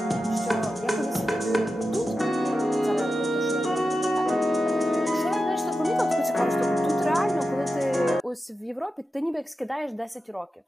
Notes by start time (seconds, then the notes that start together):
Already playing: G#4
0.10 A1 A3 E4 B4 C#5, kick, shaker
0.24 high conga, shaker
0.37 open hi-hat, shaker
0.50 G#1, cross-stick, high conga, shaker
0.63 kick, shaker
0.76 shaker
0.89 cross-stick, open hi-hat, high conga, low conga, shaker
1.03 shaker
1.15 B1, kick, low conga, shaker
1.28 G#1, cross-stick, shaker
1.41 open hi-hat, high conga, shaker
1.55 G#1, cross-stick, shaker
1.67 kick, high conga, shaker
1.81 A1, high conga, shaker
1.93 B1, open hi-hat, low conga, shaker
2.07 A1, high conga, shaker
2.17 D#3 A#3 B3 D#4 F#4 A#4 C#5 A#5, shaker
2.21 C#4 F#4
2.33 shaker
2.45 shaker
2.53 A#4
2.59 G#4, shaker
2.72 shaker
2.85 shaker
2.98 A#4, shaker
3.12 shaker
3.24 shaker
3.49 shaker
3.63 F#4, shaker
3.76 shaker
3.90 shaker
4.03 F#4, shaker
4.16 shaker
4.26 E3 G#3 B3 D#5 F#5 G#5, shaker
4.30 D#4 F#4
4.42 shaker
4.54 shaker
4.68 shaker
4.81 shaker
4.93 shaker
5.07 B5, shaker
5.20 shaker
5.33 G#5, shaker
5.58 shaker
5.72 shaker
5.85 F#5, shaker
5.99 shaker
6.11 E5, shaker
6.24 shaker
6.35 F#1 F#3 G#3 A#3 F5 A#5, shaker
6.39 C#4 F4
6.50 shaker
6.63 shaker
6.77 shaker
6.89 shaker
7.02 shaker
7.15 shaker
7.29 shaker
7.41 shaker
7.67 shaker
7.81 shaker
7.94 F4 C#5, shaker
8.07 D#4 C5, shaker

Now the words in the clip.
що я коли е, отут є, зараз то, що я в Лондоні, так? Е, що я знаєш, тут помітила таку цікаву штуку? Тут реально, коли ти ось в Європі, ти ніби як скидаєш 10 років.